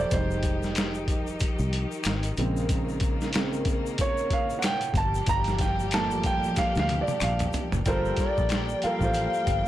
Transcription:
Already playing: F3 G4 A4 A#4 C5
0.00 D5
0.11 F1 D#3 G3 G#3 D#4 C5, kick, closed hi-hat, shaker
0.31 shaker
0.43 kick, closed hi-hat, shaker
0.63 snare, shaker
0.75 finger snap, snare, closed hi-hat, shaker
0.94 shaker
1.08 kick, closed hi-hat, shaker
1.27 shaker
1.40 muted fingered electric bass stroke, kick, closed hi-hat, shaker
1.59 C2, shaker
1.73 closed hi-hat
1.92 shaker
2.04 G#1, finger snap, snare, closed hi-hat, shaker
2.23 closed hi-hat, shaker
2.37 A#1 A#2 C#3 G#3 A#3 C4, closed hi-hat, shaker
2.56 shaker
2.69 kick, closed hi-hat, shaker
2.89 shaker
3.00 kick, closed hi-hat, shaker
3.21 snare, shaker
3.33 C#3 G#3 C4, finger snap, snare, closed hi-hat, shaker
3.53 shaker
3.65 kick, closed hi-hat, shaker
3.86 shaker
3.98 C#5, kick, closed hi-hat, shaker
4.18 shaker
4.30 F5, kick, closed hi-hat
4.50 shaker
4.59 F#5, finger snap, closed hi-hat, shaker
4.64 G5, snare
4.81 closed hi-hat, shaker
4.94 G1 F3 G3 G4 A5, kick, closed hi-hat, shaker
5.15 shaker
5.26 G1 A#5, kick, closed hi-hat, shaker
5.44 snare, closed hi-hat, shaker
5.58 G5, kick, snare, closed hi-hat, shaker
5.80 shaker
5.91 F3 A3 A#3 A5, finger snap, snare, closed hi-hat, shaker
6.11 shaker
6.24 G5, kick, closed hi-hat, shaker
6.43 shaker
6.56 F5, muted fingered electric bass stroke, kick, snare, closed hi-hat, shaker
6.75 D2, snare, shaker
6.80 F5
6.89 closed hi-hat, high tom
7.01 D5
7.08 high tom, shaker
7.20 A#1 F5, finger snap, closed hi-hat, mid tom, shaker
7.39 closed hi-hat, mid tom, shaker
7.53 closed hi-hat, floor tom, shaker
7.72 F#1, floor tom, shaker
7.86 G1 F3 G3 A#3 F4 A4 A#4 C5 G5, kick, closed hi-hat, shaker
8.05 shaker
8.17 D5, kick, snare, closed hi-hat, shaker
8.37 A#1, kick, shaker
8.49 finger snap, snare, closed hi-hat, shaker
8.69 shaker
8.82 G3 F4 A4 F5, muted fingered electric bass stroke, closed hi-hat, shaker
8.86 A#4
9.01 A1 G3 F4 A4 C5, kick, shaker
9.14 closed hi-hat, shaker
9.34 shaker
9.47 G1, kick, closed hi-hat, shaker

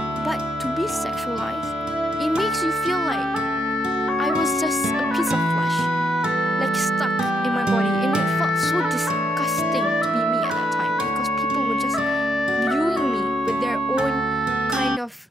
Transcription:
Already playing: D2 A3 D4 E4 F#4
0.16 D4
0.39 E4
0.64 D4
0.89 D2
1.13 D4
1.38 A3
1.63 D4
1.87 E4
2.12 D4
2.35 D2 A4
2.86 C#4
3.11 G4
3.35 A3 A4
3.84 F#4
4.08 C#5
4.30 C#5 E5
4.35 C#4
4.84 A3
4.94 D5
5.04 C#5
5.11 B4
5.20 C#5
5.27 E3 B4
5.79 B3
6.24 G3 A4
7.19 B3 G4
7.67 G3
8.13 E3 A4
8.63 D4
8.80 B4
8.84 A4
9.07 A3 C#5
9.58 E4
9.77 D5
10.02 D4 E5
10.44 C#5
10.50 A3 B4
10.99 D2 C#5
11.50 C#4
11.94 A3 D5 E5
12.48 F#4
12.67 E5 F#5
12.96 C#4 C#5
13.48 A3
13.98 D2 A4
14.47 B3
14.72 C#4 G4

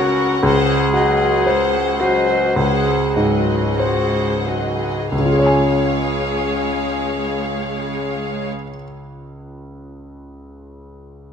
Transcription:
Already playing: C#3 C#4 F#4 A#4 C#5 F#5
0.42 C#2 G#3 G#4 C5 F#5
0.93 F#3 F#4 G#4 D#5
1.46 G#3 G#4 C5 F#5
2.00 F#3 F#4 G#4 C5 D#5
2.56 C#2 G#3 G#4 C5 F#5
3.16 G#2 F#3 F#4 G#4 D#5
3.78 G#3 F#4 G#4 C5 F#5
4.45 F#3 F#4 G#4 D#5
5.12 C#2 G#3 C#4 G#4 C#5 F5
5.19 C#3
5.26 F4
5.33 G#4
5.39 C#5
5.46 G#5

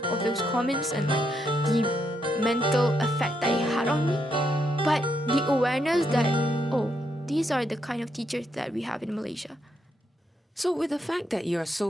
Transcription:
0.03 F3 A#4
0.20 G3
0.38 F3 A4
0.73 D#3 A#4
0.91 D3
1.08 C3 D#4 G4 C5
1.46 D3 A4
1.64 D#3
1.83 F3 A#4
2.23 D#3 C5
2.43 A4
2.61 D3 D4 G4 A#4
3.03 A4
3.23 F4
3.43 F3 A#3 D4 G4
3.63 D#3
3.85 D3 F4
4.07 C3
4.31 D3 C4 D4 F#4
4.79 G4
5.03 A#4
5.29 D4 F#4 A4
5.93 G2
6.01 D3
6.09 A#3
6.18 D4
6.25 G4
6.34 A#4

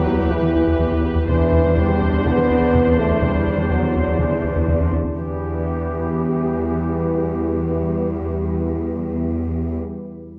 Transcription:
Already playing: E2 E3 F#3 B3 E4 G4 B4
0.07 E2 E4
0.19 E2 G3
0.30 E2 E3
0.43 E3 B3
0.55 E2 E4
0.68 E2
0.79 E2 E3
0.92 E2 E4
1.04 E2 E4
1.15 E2 E4
1.28 E2 C3 D3 E3 D4 C5 D5
1.40 E2
1.52 E2
1.65 E3 G3
1.77 E2 C3 G3
1.90 E3
2.01 E2 C4
2.13 E2 E3
2.25 E2 C3 B3
2.37 E3 G3
2.50 E2 C4
2.62 E2
2.74 E2 C3
2.86 E2 C4
2.98 E2 A3 C4
3.10 E2 C4
3.21 E2 C3 G3
3.35 E2
3.47 E2
3.58 E3 G3
3.70 E2 C3 F#3
3.83 E3
3.95 E2 C4
4.07 E2 E3
4.19 E2 C3 E3
4.31 E3 G3
4.44 E2 C4
4.56 E2
4.67 E2 C3
4.80 E2 C4
4.92 E2 C4
5.04 E2 C4
5.14 E2 E3 G3 B3 E4 G4 B4

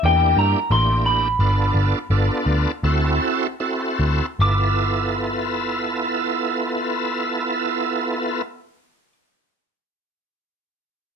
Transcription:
0.03 E2 A#3 D4 E4 G4 G5
0.37 G2 A#5
0.70 A1 A#3 D4 E4 G4 C6
1.06 B5
1.39 G1 B3 D4 F4 A4
1.74 G1
2.10 G1 B3 D4 F4 A4
2.46 D2
2.83 D2 C4 E4 F#4 A4
3.60 C4 E4 F#4 A4
3.99 D2
4.39 G1 B3 E4 F4 A4 D6

